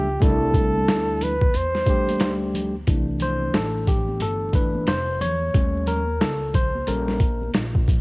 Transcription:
Already playing: upright bass C#2, flugelhorn G4
0.09 shaker
0.20 upright bass C2, tine electric piano G3 A3 D4 E4, flugelhorn A4, kick, closed hi-hat, shaker
0.42 shaker
0.54 kick, closed hi-hat, shaker
0.74 high conga, shaker
0.87 upright bass D2, snare, closed hi-hat, high conga, shaker
1.09 shaker
1.21 flugelhorn B4, closed hi-hat, low conga, shaker
1.41 kick, high conga, shaker
1.54 upright bass E2, flugelhorn C5, closed hi-hat, shaker
1.74 snare, shaker
1.86 tine electric piano G3 A3 D4 G4, kick, closed hi-hat, shaker
2.07 closed hi-hat, high conga, shaker
2.20 upright bass D2, snare, closed hi-hat, shaker
2.41 shaker
2.54 closed hi-hat, low conga, shaker
2.74 high conga, shaker
2.87 upright bass C2, tine electric piano E3 A3 D4, kick, closed hi-hat, shaker
3.07 shaker
3.20 tine electric piano C5, closed hi-hat, low conga, shaker
3.40 high conga, shaker
3.54 upright bass A1, tine electric piano A4, snare, closed hi-hat, high conga, shaker
3.75 shaker
3.87 tine electric piano G4, kick, closed hi-hat, low conga, shaker
4.08 high conga, shaker
4.20 upright bass G1, tine electric piano A4, closed hi-hat, shaker
4.41 shaker
4.53 tine electric piano E3 A3 D4 B4, kick, closed hi-hat, shaker
4.75 high conga, shaker
4.87 upright bass F1, tine electric piano C5, snare, closed hi-hat, shaker
5.08 shaker
5.21 upright bass E2, tine electric piano C#5, closed hi-hat, low conga, shaker
5.41 high conga, shaker
5.54 upright bass D#2, tine electric piano G3 A3 C#4, kick, closed hi-hat, shaker
5.74 shaker
5.87 tine electric piano A#4, closed hi-hat, low conga, shaker
6.07 high conga, shaker
6.21 upright bass C#2, tine electric piano A4, snare, closed hi-hat, high conga, shaker
6.42 shaker
6.54 tine electric piano C5, kick, closed hi-hat, low conga, shaker
6.75 high conga, shaker
6.87 upright bass A#1, tine electric piano G3 C#4 A4 A#4, closed hi-hat, shaker
7.08 snare, shaker
7.20 kick, closed hi-hat, shaker
7.42 high conga, shaker
7.54 upright bass A#1, snare, closed hi-hat, shaker
7.75 kick, shaker
7.88 kick, closed hi-hat, low conga, shaker

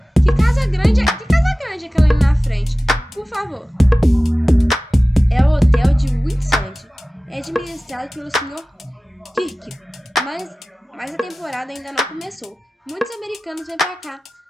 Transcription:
0.16 808-style bass F#1, kick, closed hi-hat
0.28 cross-stick
0.39 808-style bass F#1, kick, open hi-hat
0.62 closed hi-hat
0.85 808-style bass C#2, kick, closed hi-hat
1.07 clap, closed hi-hat
1.30 808-style bass F#1, kick, closed hi-hat
1.98 808-style bass D#1, kick, closed hi-hat
2.10 cross-stick
2.21 808-style bass D#1, kick, closed hi-hat
2.44 closed hi-hat
2.66 closed hi-hat
2.79 closed hi-hat
2.89 clap, closed hi-hat
3.12 closed hi-hat
3.34 closed hi-hat
3.80 808-style bass D#1, kick, closed hi-hat
3.92 cross-stick
4.03 808-style bass D#2, kick, open hi-hat
4.26 closed hi-hat
4.48 808-style bass D#2, kick, closed hi-hat
4.60 closed hi-hat
4.71 clap, closed hi-hat
4.94 808-style bass D#1, kick, closed hi-hat
5.16 808-style bass D#1, kick, closed hi-hat
5.39 808-style bass D#1, kick
5.62 808-style bass F#1, kick, closed hi-hat
5.74 cross-stick
5.85 808-style bass F#1, kick, closed hi-hat
6.07 closed hi-hat
6.30 closed hi-hat
6.42 closed hi-hat
6.53 clap, closed hi-hat
6.76 closed hi-hat
6.98 closed hi-hat
7.44 closed hi-hat
7.56 cross-stick
7.67 open hi-hat
7.89 closed hi-hat
8.12 closed hi-hat
8.35 clap, closed hi-hat
8.57 closed hi-hat
8.80 closed hi-hat
9.25 closed hi-hat
9.38 cross-stick
9.48 closed hi-hat
9.71 closed hi-hat
9.94 closed hi-hat
10.06 closed hi-hat
10.16 clap, closed hi-hat
10.39 closed hi-hat
10.62 closed hi-hat
11.07 closed hi-hat
11.19 cross-stick
11.30 open hi-hat
11.53 closed hi-hat
11.76 closed hi-hat
11.88 closed hi-hat
11.98 clap, closed hi-hat
12.21 closed hi-hat
12.44 closed hi-hat
12.89 closed hi-hat
13.01 cross-stick
13.12 closed hi-hat
13.35 closed hi-hat
13.57 closed hi-hat
13.69 closed hi-hat
13.80 clap, closed hi-hat
14.03 closed hi-hat
14.25 closed hi-hat

